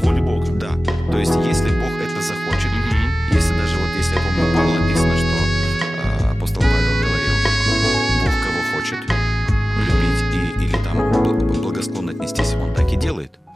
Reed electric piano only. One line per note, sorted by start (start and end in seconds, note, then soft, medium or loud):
0.02 0.89 E3 medium
0.02 0.90 B3 medium
0.02 0.90 D#4 medium
0.02 0.91 F#4 medium
0.07 0.92 G#4 medium
1.08 1.23 E3 medium
1.08 1.24 B3 medium
1.08 1.24 D#4 medium
1.08 1.25 F#4 medium
1.13 1.26 G#4 medium
1.26 2.66 E3 medium
1.26 2.67 B3 medium
1.26 2.68 D#4 medium
1.26 2.68 F#4 medium
1.31 2.69 G#4 medium
3.31 4.18 E3 medium
3.31 4.18 B3 medium
3.31 4.19 D#4 medium
3.31 4.20 G#4 medium
3.35 4.20 C#5 medium
4.38 4.52 E3 medium
4.38 4.53 B3 medium
4.38 4.53 D#4 medium
4.38 4.54 G#4 medium
4.42 4.55 C#5 medium
4.54 4.94 E3 medium
4.54 4.95 B3 medium
4.54 4.97 D#4 medium
4.54 4.98 G#4 medium
4.59 4.98 C#5 medium
4.95 6.36 E3 medium
4.95 6.36 B3 medium
4.95 6.37 F#4 medium
4.95 6.37 G#4 medium
5.00 6.38 C#5 medium
6.59 7.47 A2 medium
6.59 7.47 A3 medium
6.59 7.48 B3 medium
6.59 7.48 C#4 medium
6.64 7.49 G#4 medium
7.67 7.81 A2 medium
7.67 7.82 A3 medium
7.67 7.82 B3 medium
7.67 7.83 C#4 medium
7.72 7.84 E4 medium
7.83 9.23 A2 medium
7.83 9.24 A3 medium
7.83 9.25 B3 medium
7.83 9.25 C#4 medium
7.88 7.94 F#4 medium
7.94 9.29 G#5 medium
9.88 10.75 A2 medium
9.88 10.76 A3 medium
9.88 10.77 B3 medium
9.88 10.77 C#4 medium
9.93 10.78 G#4 medium
10.94 11.09 A2 medium
10.94 11.10 A3 medium
10.94 11.11 B3 medium
10.94 11.11 C#4 medium
10.99 11.12 G#4 loud
11.11 12.52 A2 medium
11.11 12.52 A3 medium
11.11 12.53 B3 medium
11.11 12.54 C#4 medium
11.16 11.97 E4 medium
12.20 12.36 B4 medium
12.20 12.36 E5 medium
12.38 12.77 G#4 medium
12.38 12.76 C#5 medium
12.78 13.01 F#4 medium
12.78 13.01 B4 medium
13.02 13.14 E4 medium
13.02 13.14 A4 medium